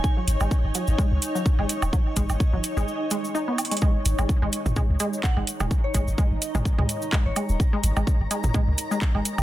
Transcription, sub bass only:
0, 0, Header, 1, 2, 480
1, 0, Start_track
1, 0, Tempo, 472441
1, 41, Time_signature, 4, 2, 24, 8
1, 9571, End_track
2, 0, Start_track
2, 0, Title_t, "Sub bass"
2, 0, Program_c, 0, 38
2, 280, Note_on_c, 0, 32, 100
2, 362, Note_off_c, 0, 32, 0
2, 413, Note_on_c, 0, 32, 99
2, 479, Note_off_c, 0, 32, 0
2, 653, Note_on_c, 0, 32, 91
2, 719, Note_off_c, 0, 32, 0
2, 893, Note_on_c, 0, 32, 105
2, 959, Note_off_c, 0, 32, 0
2, 1133, Note_on_c, 0, 37, 86
2, 1199, Note_off_c, 0, 37, 0
2, 1614, Note_on_c, 0, 32, 83
2, 1679, Note_off_c, 0, 32, 0
2, 1854, Note_on_c, 0, 27, 83
2, 1920, Note_off_c, 0, 27, 0
2, 2200, Note_on_c, 0, 32, 97
2, 2282, Note_off_c, 0, 32, 0
2, 2333, Note_on_c, 0, 32, 99
2, 2399, Note_off_c, 0, 32, 0
2, 2574, Note_on_c, 0, 32, 89
2, 2640, Note_off_c, 0, 32, 0
2, 2814, Note_on_c, 0, 32, 98
2, 2880, Note_off_c, 0, 32, 0
2, 4120, Note_on_c, 0, 32, 92
2, 4202, Note_off_c, 0, 32, 0
2, 4253, Note_on_c, 0, 32, 99
2, 4319, Note_off_c, 0, 32, 0
2, 4494, Note_on_c, 0, 32, 88
2, 4560, Note_off_c, 0, 32, 0
2, 4733, Note_on_c, 0, 32, 106
2, 4799, Note_off_c, 0, 32, 0
2, 4973, Note_on_c, 0, 37, 91
2, 5039, Note_off_c, 0, 37, 0
2, 5453, Note_on_c, 0, 32, 84
2, 5519, Note_off_c, 0, 32, 0
2, 5693, Note_on_c, 0, 27, 89
2, 5759, Note_off_c, 0, 27, 0
2, 6040, Note_on_c, 0, 32, 98
2, 6122, Note_off_c, 0, 32, 0
2, 6172, Note_on_c, 0, 32, 103
2, 6239, Note_off_c, 0, 32, 0
2, 6412, Note_on_c, 0, 32, 86
2, 6479, Note_off_c, 0, 32, 0
2, 6653, Note_on_c, 0, 32, 103
2, 6719, Note_off_c, 0, 32, 0
2, 6893, Note_on_c, 0, 37, 90
2, 6959, Note_off_c, 0, 37, 0
2, 7374, Note_on_c, 0, 32, 81
2, 7440, Note_off_c, 0, 32, 0
2, 7614, Note_on_c, 0, 27, 81
2, 7679, Note_off_c, 0, 27, 0
2, 7961, Note_on_c, 0, 32, 93
2, 8043, Note_off_c, 0, 32, 0
2, 8094, Note_on_c, 0, 32, 100
2, 8159, Note_off_c, 0, 32, 0
2, 8334, Note_on_c, 0, 32, 91
2, 8399, Note_off_c, 0, 32, 0
2, 8574, Note_on_c, 0, 32, 101
2, 8639, Note_off_c, 0, 32, 0
2, 8814, Note_on_c, 0, 37, 89
2, 8880, Note_off_c, 0, 37, 0
2, 9293, Note_on_c, 0, 32, 86
2, 9359, Note_off_c, 0, 32, 0
2, 9534, Note_on_c, 0, 27, 83
2, 9571, Note_off_c, 0, 27, 0
2, 9571, End_track
0, 0, End_of_file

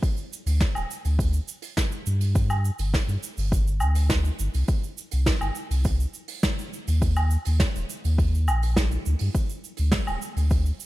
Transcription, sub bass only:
0, 0, Header, 1, 2, 480
1, 0, Start_track
1, 0, Tempo, 582524
1, 21, Time_signature, 4, 2, 24, 8
1, 8947, End_track
2, 0, Start_track
2, 0, Title_t, "Sub bass"
2, 0, Program_c, 0, 38
2, 380, Note_on_c, 0, 38, 96
2, 531, Note_off_c, 0, 38, 0
2, 626, Note_on_c, 0, 26, 83
2, 699, Note_off_c, 0, 26, 0
2, 866, Note_on_c, 0, 38, 90
2, 1152, Note_off_c, 0, 38, 0
2, 1703, Note_on_c, 0, 43, 83
2, 2231, Note_off_c, 0, 43, 0
2, 2300, Note_on_c, 0, 31, 90
2, 2451, Note_off_c, 0, 31, 0
2, 2539, Note_on_c, 0, 43, 79
2, 2615, Note_off_c, 0, 43, 0
2, 2782, Note_on_c, 0, 31, 92
2, 3139, Note_on_c, 0, 38, 97
2, 3151, Note_off_c, 0, 31, 0
2, 3549, Note_off_c, 0, 38, 0
2, 3622, Note_on_c, 0, 31, 95
2, 3698, Note_off_c, 0, 31, 0
2, 3746, Note_on_c, 0, 36, 94
2, 3819, Note_off_c, 0, 36, 0
2, 4226, Note_on_c, 0, 36, 92
2, 4374, Note_off_c, 0, 36, 0
2, 4462, Note_on_c, 0, 31, 83
2, 4537, Note_off_c, 0, 31, 0
2, 4701, Note_on_c, 0, 36, 93
2, 4990, Note_off_c, 0, 36, 0
2, 5667, Note_on_c, 0, 39, 101
2, 6073, Note_off_c, 0, 39, 0
2, 6152, Note_on_c, 0, 39, 91
2, 6297, Note_off_c, 0, 39, 0
2, 6391, Note_on_c, 0, 27, 84
2, 6462, Note_off_c, 0, 27, 0
2, 6631, Note_on_c, 0, 39, 94
2, 6993, Note_on_c, 0, 34, 92
2, 7005, Note_off_c, 0, 39, 0
2, 7396, Note_off_c, 0, 34, 0
2, 7470, Note_on_c, 0, 38, 104
2, 7542, Note_off_c, 0, 38, 0
2, 7590, Note_on_c, 0, 43, 87
2, 7661, Note_off_c, 0, 43, 0
2, 8067, Note_on_c, 0, 38, 89
2, 8215, Note_off_c, 0, 38, 0
2, 8306, Note_on_c, 0, 26, 85
2, 8379, Note_off_c, 0, 26, 0
2, 8540, Note_on_c, 0, 38, 89
2, 8830, Note_off_c, 0, 38, 0
2, 8947, End_track
0, 0, End_of_file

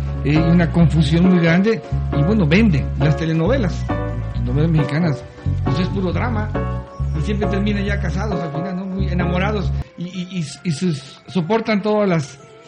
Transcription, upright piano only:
0, 0, Header, 1, 2, 480
1, 0, Start_track
1, 0, Tempo, 883913
1, 1873, Time_signature, 4, 2, 24, 8
1, 5333, End_track
2, 0, Start_track
2, 0, Title_t, "Upright piano"
2, 0, Program_c, 0, 0
2, 191, Note_on_c, 0, 65, 90
2, 194, Note_on_c, 0, 68, 84
2, 197, Note_on_c, 0, 73, 94
2, 266, Note_off_c, 0, 65, 0
2, 267, Note_off_c, 0, 68, 0
2, 269, Note_off_c, 0, 73, 0
2, 672, Note_on_c, 0, 65, 77
2, 675, Note_on_c, 0, 68, 75
2, 679, Note_on_c, 0, 73, 90
2, 746, Note_off_c, 0, 65, 0
2, 748, Note_off_c, 0, 68, 0
2, 749, Note_off_c, 0, 73, 0
2, 795, Note_on_c, 0, 65, 73
2, 798, Note_on_c, 0, 68, 59
2, 802, Note_on_c, 0, 73, 77
2, 865, Note_off_c, 0, 65, 0
2, 866, Note_off_c, 0, 68, 0
2, 868, Note_off_c, 0, 73, 0
2, 1153, Note_on_c, 0, 65, 78
2, 1156, Note_on_c, 0, 68, 80
2, 1160, Note_on_c, 0, 73, 89
2, 1226, Note_off_c, 0, 65, 0
2, 1228, Note_off_c, 0, 68, 0
2, 1230, Note_off_c, 0, 73, 0
2, 1631, Note_on_c, 0, 65, 86
2, 1635, Note_on_c, 0, 68, 76
2, 1638, Note_on_c, 0, 73, 97
2, 1706, Note_off_c, 0, 65, 0
2, 1708, Note_off_c, 0, 68, 0
2, 1709, Note_off_c, 0, 73, 0
2, 2110, Note_on_c, 0, 66, 96
2, 2114, Note_on_c, 0, 71, 89
2, 2117, Note_on_c, 0, 74, 102
2, 2185, Note_off_c, 0, 66, 0
2, 2187, Note_off_c, 0, 71, 0
2, 2189, Note_off_c, 0, 74, 0
2, 2590, Note_on_c, 0, 66, 75
2, 2594, Note_on_c, 0, 71, 76
2, 2597, Note_on_c, 0, 74, 93
2, 2665, Note_off_c, 0, 66, 0
2, 2667, Note_off_c, 0, 71, 0
2, 2669, Note_off_c, 0, 74, 0
2, 2714, Note_on_c, 0, 66, 67
2, 2717, Note_on_c, 0, 71, 58
2, 2720, Note_on_c, 0, 74, 72
2, 2784, Note_off_c, 0, 66, 0
2, 2786, Note_off_c, 0, 71, 0
2, 2788, Note_off_c, 0, 74, 0
2, 3071, Note_on_c, 0, 66, 87
2, 3075, Note_on_c, 0, 69, 76
2, 3078, Note_on_c, 0, 73, 77
2, 3146, Note_off_c, 0, 66, 0
2, 3148, Note_off_c, 0, 69, 0
2, 3150, Note_off_c, 0, 73, 0
2, 3552, Note_on_c, 0, 66, 86
2, 3556, Note_on_c, 0, 69, 74
2, 3558, Note_on_c, 0, 73, 105
2, 3626, Note_off_c, 0, 66, 0
2, 3628, Note_off_c, 0, 69, 0
2, 3630, Note_off_c, 0, 73, 0
2, 4030, Note_on_c, 0, 65, 93
2, 4033, Note_on_c, 0, 68, 90
2, 4037, Note_on_c, 0, 73, 95
2, 4106, Note_off_c, 0, 65, 0
2, 4107, Note_off_c, 0, 68, 0
2, 4109, Note_off_c, 0, 73, 0
2, 4511, Note_on_c, 0, 65, 83
2, 4514, Note_on_c, 0, 68, 70
2, 4516, Note_on_c, 0, 73, 94
2, 4586, Note_off_c, 0, 65, 0
2, 4587, Note_off_c, 0, 68, 0
2, 4589, Note_off_c, 0, 73, 0
2, 4636, Note_on_c, 0, 65, 68
2, 4639, Note_on_c, 0, 68, 61
2, 4641, Note_on_c, 0, 73, 79
2, 4706, Note_off_c, 0, 65, 0
2, 4707, Note_off_c, 0, 68, 0
2, 4708, Note_off_c, 0, 73, 0
2, 4992, Note_on_c, 0, 65, 84
2, 4995, Note_on_c, 0, 68, 80
2, 4999, Note_on_c, 0, 73, 77
2, 5067, Note_off_c, 0, 65, 0
2, 5068, Note_off_c, 0, 68, 0
2, 5070, Note_off_c, 0, 73, 0
2, 5333, End_track
0, 0, End_of_file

